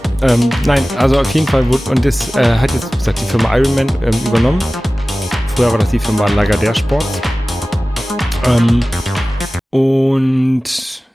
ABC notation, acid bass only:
X:1
M:4/4
L:1/16
Q:"Swing 16ths" 1/4=125
K:Fdor
V:1 name="Acid bass" clef=bass
G,, z C, B, G,, G,, F,, G, z2 G,, G,, G,, z B, G,, | F,, z B,, A, F,, F,, E,, F, z2 G,, F,, E,, z F,, F,, | F,, z B,, A, F,, F,, E,, F, z2 G,, F,, E,, z F,, F,, | F,, z B,, A, F,, F,, E,, F, z2 G,, F,, E,, z F,, F,, |
F,, z B,, A, F,, F,, E,, F, z2 F,, G,, F, z F, F,, |]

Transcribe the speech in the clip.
Ähm, nein, also auf jeden Fall wurde, und das äh, hat jetzt, wie gesagt, die Firma Ironman ähm, übernommen. Früher war das die Firma Lagardère Sports. Ähm, und